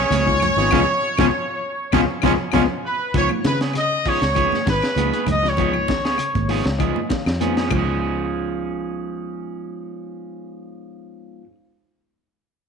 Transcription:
Already playing: C#4 G#4 C#5
0.00 B3 C#4
0.10 C#2 C#3 F3 B3 C#4 G#4, snare, closed hi-hat, high conga
0.26 G#3 B3 D#4 F4, muted clean electric guitar stroke, kick, snare
0.40 F3, muted clean electric guitar stroke, closed hi-hat, high conga, low conga, claves
0.56 G#1 G#3 B3 C#4 D#4 F4 G#4, snare, closed hi-hat
0.70 C#2 B2 C#3 F3 B3 C#4 F4, kick, snare, low conga, claves
1.17 C#2 B2 C#3 F3 B3 C#4 F4, kick, snare, low conga, claves
1.92 C#2 B2 C#3 F3 B3 C#4 F4, kick, snare, low conga, claves
2.22 C#2 B2 C#3 F3 B3 C#4 F4, kick, snare, low conga, claves
2.52 C#2 B2 C#3 F3 B3 C#4 F4, kick, snare, low conga, claves
2.85 B4
3.14 C#2 F3 G#3 B3 C#4 D#4 F4 C#5, muted clean electric guitar stroke, kick, closed hi-hat, low conga
3.29 muted clean electric guitar stroke, high conga, claves
3.44 C#3 D#3 B4, muted clean electric guitar stroke, snare, closed hi-hat, high conga
3.61 B3 C#4 G#4, snare, closed hi-hat
3.73 C#3 D#5, muted clean electric guitar stroke, snare, closed hi-hat, claves
4.05 F3 G#3 B3 C#4 D#4 F4 G#4 C#5, kick, open hi-hat
4.22 C#2, muted clean electric guitar stroke, snare, closed hi-hat
4.35 F3 G#3 B3 C#4 D#4 G#4, kick, closed hi-hat, claves
4.52 muted fingered electric bass stroke, snare, high conga
4.66 G#1 D#3 B4, muted clean electric guitar stroke, kick, snare, closed hi-hat, high conga
4.82 muted clean electric guitar stroke, snare, closed hi-hat, claves
4.96 C#2 F3 G#3 B3 C#4 D#4 G#4, closed hi-hat, high conga
5.13 B3 C#4 G#4, closed hi-hat
5.26 C#2 D#3, muted clean electric guitar stroke, closed hi-hat, high conga, low conga, claves
5.31 D#5
5.43 F3, muted clean electric guitar stroke, snare
5.48 C#5
5.57 F3 G#3 B3 C#4 D#4 F4 G#4, kick, closed hi-hat, low conga
5.74 muted clean electric guitar stroke, claves
5.88 D#3, muted clean electric guitar stroke, kick, snare, closed hi-hat, high conga
6.05 B3 C#4 G#4, snare, closed hi-hat
6.18 C#3, muted clean electric guitar stroke, closed hi-hat, claves
6.35 G#1, kick, closed hi-hat, high conga
6.48 F3 G#3 B3 C#4 D#4 F4 G#4 C#5, open hi-hat
6.65 C#2, muted clean electric guitar stroke, snare, closed hi-hat
6.79 F3 G#3 B3 D#4 F4 G#4 D#5, muted clean electric guitar stroke, kick, closed hi-hat, claves
6.96 high conga
7.09 D#3 F5, muted clean electric guitar stroke, kick, snare, closed hi-hat, high conga
7.26 F2, muted clean electric guitar stroke, snare, closed hi-hat, claves
7.41 F3 G#3 B3 C#4 D#4 F4 G#4 G#5, closed hi-hat, high conga
7.57 B3 C#4 G#4 G#5, snare, closed hi-hat
7.68 C#2 C#3 F3 G#3 B3, kick, crash, claves
7.72 C#4 D#4 F4, muted clean electric guitar stroke, low conga
7.79 G#4

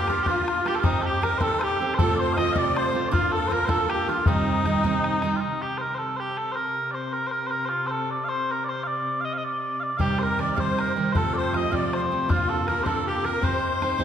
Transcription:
Already playing: G4
0.07 A#3 D4 F4 A#4, bodhran
0.23 F4 G4, bodhran
0.27 A#3 D4 F4 A#4
0.48 bodhran
0.65 A#3 D4 F4 G4 A#4, bodhran
0.75 A4
0.80 C4 F4
0.84 D#4 G4 C5, bodhran
1.02 G4 A4
1.06 G4
1.22 C4 D#4 G4 A#4 C5, bodhran
1.38 C4 D#4 G4 A4 C5, bodhran
1.43 A4
1.59 C5, bodhran
1.63 G4
1.80 C4 D#4 G4 C5
1.94 A4 C5
1.98 C3 A3 C4 F4 A4 C5, bodhran
2.15 D5
2.19 C5
2.33 D#5 F5
2.37 C4 F4 A4 C5 D#5, bodhran
2.53 C3 A3 C4 F4 A4 C5 D5 F5, bodhran
2.57 D5
2.76 C5, bodhran
2.93 C4 F4 A4 C5
3.09 A#3 D4 F4 A#4 D5
3.13 F4, bodhran
3.32 A4
3.48 A#3 D4 F4 A#4 C5
3.52 A#4, bodhran
3.65 A#3 D4 F4 A4 A#4 C5, bodhran
3.70 A4
3.89 G4, bodhran
4.08 A#3 D4 F4 A#4
4.26 C3 D#3 G3 C4 D#4, bodhran
4.65 D#3 G3 C4 D#4, bodhran
4.84 C3 D#3 G3 C4 D#4, bodhran
5.04 bodhran
5.22 D#3 G3 C4 D#4, bodhran
5.36 F4
5.41 C3 D#4
5.62 G4
5.78 A#4 C5
5.95 A4 C5
6.17 G4 C5
6.38 A4
6.52 A#4 C5
6.91 C5 D5
7.13 A#4
7.27 C5
7.31 A#4
7.47 C5
7.51 A#4
7.65 F4 C5
7.87 A4 C5
8.10 D5
8.24 F5
8.29 C5
8.51 A#4
8.64 D5
8.69 C5
8.83 D5 F5
9.21 F5
9.25 D#5
9.33 F5
9.38 D#5
9.44 D5
9.80 D5 F5
9.97 C3 D#3 G3 C4 D#4 G4 F5, bodhran
10.19 A#4 C5
10.23 A#4
10.38 D#3 G3 C4 D#4 D5, bodhran
10.53 C3 D5 F5
10.57 D#3 G3 C4 D#4 C5, bodhran
10.79 A#4, bodhran
10.96 D#3 G3 C4 D#4
11.12 C3 F3 A3 C4 F4 A4 C5, bodhran
11.17 A4
11.34 C5 D5
11.38 C5
11.53 F3 A3 C4 F4 D#5 F5, bodhran
11.71 C3 F3 A3 C4 F4 D5 F5, bodhran
11.75 D5
11.93 C5, bodhran
12.11 F3 A3 C4 F4
12.29 A#3 D4 F4 A#4, bodhran
12.49 A4
12.67 A#3 D4 F4 A#4, bodhran
12.81 G4 A4 C5
12.86 A#3 D4 F4 A4 A#4, bodhran
13.05 G4
13.23 A#3 D4 F4 A#4
13.42 C4 D#4 G4 C5, bodhran
13.82 C4 D#4 G4 C5, bodhran
13.98 C4 D#4 G4 C5, bodhran

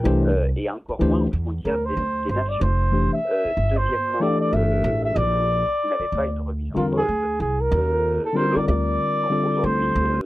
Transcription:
Already playing: A#4 G5
0.04 C2 E3 A3 D4 G4 C5
0.89 muted upright bass stroke
0.99 D2 E3 A3 D4 G4 C5
1.33 E2
1.65 D2 A#4
1.85 C5
1.97 D2
2.29 G1 C5
2.49 D5
2.61 F1 C5
2.91 E3 A3 D4 G4 C5
3.13 E5
3.45 muted upright bass stroke
3.57 G1
3.77 C5
4.20 E3 A3 D4 G4 A4 D5
4.41 D5
4.53 G1 E5
4.84 A1
5.05 E5
5.16 A#1 D5
6.00 muted upright bass stroke
6.12 D2
6.74 E2 D3 G3 C4 F4 A#4
6.97 G#4
7.09 D2
7.40 C2 G#4
7.61 A#4
7.72 D#2
8.25 A4
8.33 D3 G3 C4 F4 A#4 C5
8.56 D5, muted upright bass stroke
8.68 D2 D5
9.30 D3 G3 C4 F4 A4
9.64 D2 C5
9.95 D2

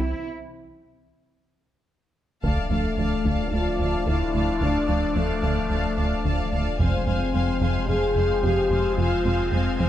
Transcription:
Already playing: E3 C4 E4 C5
0.00 C2 C4 E4
2.43 D1 D2 D3 F3 A3 D4 D5 F5 A5, taiko
2.71 D2 F3 D5 F5 A5
2.98 D2 F3 D5 F5 A5
3.25 D2 D3 D5 F5 A5, taiko
3.52 D2 F4 D5 F5 A5
3.79 D2 D5 F5 A5
4.07 D2 D3 E4 D5 F5 A5
4.33 D2 D5 F5 A5
4.60 D2 D3 D4 D5 F5 A5
4.88 D2 F3 D5 F5 A5
5.15 D2 F3 A3 D5 F5 A5
5.42 D2 D3 D5 F5 A5
5.69 D2 D5 F5 A5
5.97 D2 D5 F5 A5
6.24 D2 D3 D5 F5 A5
6.52 D2 D5 F5 A5
6.79 F1 F2 F3 G#3 C4 C5 F5 G#5, taiko
7.07 F1 F2 G#3 C5 F5 G#5
7.34 F1 F2 G#3 C5 F5 G#5
7.61 F1 F2 F3 C5 F5 G#5
7.88 F1 F2 G#4 C5 F5 G#5
8.16 F1 F2 C5 F5 G#5
8.43 F1 F2 F3 G4 C5 F5 G#5
8.71 F1 F2 C5 F5 G#5
8.96 F1 F2 F3 F4 C5 F5 G#5
9.25 F1 F2 G#3 C5 F5 G#5
9.52 F1 F2 G#3 C4 C5 F5 G#5
9.79 F1 F2 F3 C5 F5 G#5

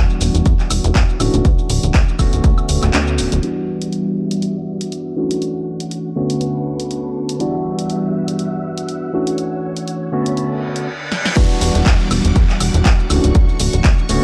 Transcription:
Already playing: E3 G3 B3 D4 F#4
0.10 shaker
0.21 E1, open hi-hat, shaker
0.34 E1, closed hi-hat, shaker
0.46 E2, kick, closed hi-hat, shaker
0.60 clap, shaker
0.71 E1, open hi-hat, high woodblock, shaker
0.84 E1, closed hi-hat, shaker
0.95 E2, kick, clap, closed hi-hat, shaker
1.09 shaker
1.19 D1 E3 A3 C#4 D4 F#4, open hi-hat, high woodblock, shaker
1.34 D1, closed hi-hat, shaker
1.45 D2, kick, closed hi-hat, shaker
1.59 D1, shaker
1.70 D1, open hi-hat, shaker
1.83 D1, closed hi-hat, shaker
1.94 D2, kick, clap, closed hi-hat, shaker
2.08 shaker
2.19 D1 D3 A3 B3 C#4 F#4, kick, open hi-hat, high woodblock, shaker
2.33 D1, closed hi-hat, shaker
2.44 D2, kick, closed hi-hat, shaker
2.58 D1, high woodblock, shaker
2.69 D1, open hi-hat, shaker
2.83 D1, clap, closed hi-hat, high woodblock, shaker
2.94 D2, clap, closed hi-hat, shaker
3.07 shaker
3.18 D1, open hi-hat, shaker
3.32 D1, closed hi-hat, shaker
3.43 E3 G3 B3 D4 F#4 E5 F#5 D6, closed hi-hat
3.82 closed hi-hat
3.93 closed hi-hat
4.31 closed hi-hat
4.42 closed hi-hat
4.81 closed hi-hat
4.92 closed hi-hat
5.16 E3 A3 C#4 D4 F#4 C#6
5.31 closed hi-hat
5.42 closed hi-hat
5.80 closed hi-hat
5.91 closed hi-hat
6.16 D3 A3 B3 C#4 F#4 B4 A5
6.30 closed hi-hat
6.41 closed hi-hat
6.79 closed hi-hat
6.91 closed hi-hat
7.29 closed hi-hat
7.39 E3 G3 B3 D4 F#4 E5 F#5 E6, closed hi-hat
7.79 closed hi-hat
7.90 closed hi-hat
8.28 closed hi-hat
8.39 closed hi-hat
8.77 closed hi-hat
8.88 closed hi-hat
9.13 E3 A3 C#4 D4 F#4 C#5
9.27 closed hi-hat
9.38 closed hi-hat
9.77 closed hi-hat
9.88 closed hi-hat
10.12 D3 A3 B3 C#4 F#4 A5 B5
10.26 closed hi-hat
10.37 closed hi-hat, reverse cymbal
10.76 closed hi-hat
11.12 snare
11.26 snare
11.36 E2 E3 G3 B3 D4 F#4 F#5 D6, kick, closed hi-hat, crash, downlifter, shaker
11.51 shaker
11.61 E1, open hi-hat, shaker
11.75 E1, closed hi-hat, shaker
11.86 E2, kick, clap, closed hi-hat, shaker
12.00 shaker
12.11 E1, open hi-hat, high woodblock, shaker
12.25 E1, closed hi-hat, shaker
12.36 E2, kick, closed hi-hat, shaker
12.50 clap, shaker
12.60 E1, open hi-hat, high woodblock, shaker
12.74 E1, closed hi-hat, shaker
12.85 E2, kick, clap, closed hi-hat, shaker
12.99 shaker
13.10 D1 E3 A3 C#4 D4 F#4 C#6, open hi-hat, high woodblock, shaker
13.24 D1, closed hi-hat, shaker
13.35 D2, kick, closed hi-hat, shaker
13.49 shaker
13.60 D1, open hi-hat, shaker
13.73 D1, closed hi-hat, shaker
13.84 D2, kick, clap, closed hi-hat, shaker
13.98 shaker
14.09 D1 D3 A3 B3 C#4 F#4 A4, open hi-hat, shaker

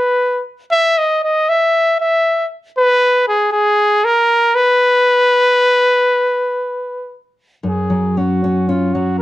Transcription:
Already playing: B4
0.72 E5
0.98 D#5
1.24 D#5
1.49 E5
2.00 E5
2.78 B4
3.28 G#4
3.53 G#4
4.05 A#4
4.55 B4
7.63 F#2
7.67 G#4
7.90 F#3
8.17 C#4 F#4
8.44 C#4
8.69 C#4 F4
8.94 F#3 F#4

